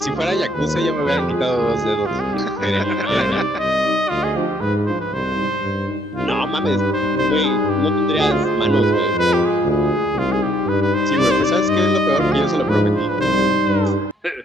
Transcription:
X:1
M:2/4
L:1/16
Q:1/4=119
K:Cm
V:1 name="Trumpet"
A F c2 =B B c2 | =B G A2 A4 | F A G2 =B B c2 | d c d2 e4 |
F A G2 =B z c B | c6 z2 | F A G2 =B B c2 | c =B A2 G4 |
A F c2 =B B c2 | =B G A2 A4 | F A G2 =B B c2 | d c d2 e4 |
F A G2 =B z c B | c6 z2 |]
V:2 name="Euphonium"
z2 F2 z2 F2 | z2 F2 z2 F2 | z2 E2 z2 E2 | z2 E2 z2 E2 |
z2 D2 z2 D2 | z2 E2 z2 E2 | E8- | E8 |
F8 | F6 z2 | E8- | E8 |
D8 | E6 z2 |]
V:3 name="Euphonium" clef=bass
z2 A,2 z2 A,2 | z2 A,2 z2 A,2 | z2 G,2 z2 G,2 | z2 G,2 z2 G,2 |
z2 F,2 z2 F,2 | z2 G,2 z2 G,2 | G,8- | G,8 |
A,8 | A,6 z2 | G,8- | G,8 |
F,8 | G,6 z2 |]
V:4 name="Tuba" clef=bass
D,,4 E,,4 | F,,4 D,,4 | C,,4 G,,4 | C,,4 C,,4 |
D,,4 A,,4 | C,,4 G,,4 | C,,4 G,,4 | C,,4 G,,4 |
D,,4 A,,4 | F,,4 D,,4 | C,,4 G,,4 | C,,4 G,,4 |
D,,4 A,,4 | C,,4 G,,4 |]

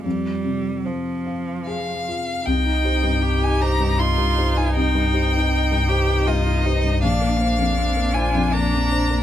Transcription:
X:1
M:3/4
L:1/16
Q:1/4=79
K:Cm
V:1 name="Violin"
z8 f4 | g4- g a b2 c'3 a | g8 e4 | f6 a2 b4 |]
V:2 name="Cello"
G,4 F,6 z2 | E4 G4 F4 | E4 E2 G2 F2 E2 | D2 B,2 C2 F2 D4 |]
V:3 name="Felt piano"
[F,,F]2 C,2 c2 f2 A2 F2 | C,, E [Gc] G,,2 E c G,, E G,, [Gc] E | C,, G,, [Gc] E2 G,, [Gc] E G,, E [Gc] G,, | B,,, B, [Dc] F,,2 B, [Dc] F,, B, F,, [Dc] B, |]
V:4 name="Viola"
z12 | E12- | E12 | D12 |]
V:5 name="Sub bass" clef=bass
z12 | C,,12- | C,,12 | B,,,12 |]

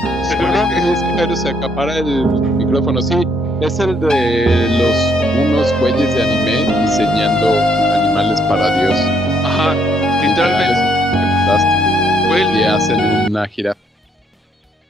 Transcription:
X:1
M:6/8
L:1/8
Q:3/8=54
K:Fphr
V:1 name="Violin"
a4- a z | z4 z a | e2 d c e2 | f4- f g |
e e d a g2 | a4- a g |]
V:2 name="Grand piano" clef=bass
[C,,A,] C, F, A,3 | [F,,C,A,]6 | [F,,,F,,] C, =A, C C, A, | [A,,,A,,] E, C E E, C |
[G,,,G,,] D, B, D D, B, | [G,,,G,,] E, G, B, E, G, |]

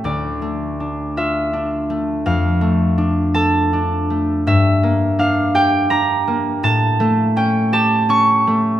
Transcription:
X:1
M:6/8
L:1/8
Q:3/8=55
K:Dm
V:1 name="Harp"
d3 e3 | f3 a3 | e2 f g b2 | a2 g a ^c'2 |]
V:2 name="Harp"
[D,,A,] A, D F D A, | F,, A, D A D A, | G,, B, D G D B, | A,, A, ^C G C A, |]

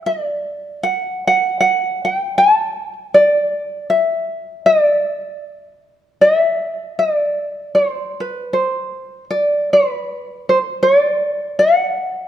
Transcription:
X:1
M:4/4
L:1/16
Q:"Swing" 1/4=78
K:Ddor
V:1 name="Ukulele"
d4 ^f2 f2 f2 g2 a3 z | d4 e4 d8 | e4 d4 c2 B2 c4 | [K:Dmix] d2 B4 c2 d4 f4 |]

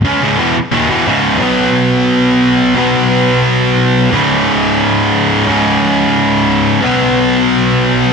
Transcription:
X:1
M:4/4
L:1/8
Q:1/4=177
K:Bmix
V:1 name="Distorted electric guitar" clef=bass
[C,G,C] [C,,G,,C,] [E,,B,,E,] z [D,,^A,,D,] [E,,B,,E,] [C,,G,,C,]2 | [B,,F,B,]8 | [B,,F,B,]8 | [C,,G,,C,]8 |
[C,,G,,C,]8 | [B,,F,B,]8 |]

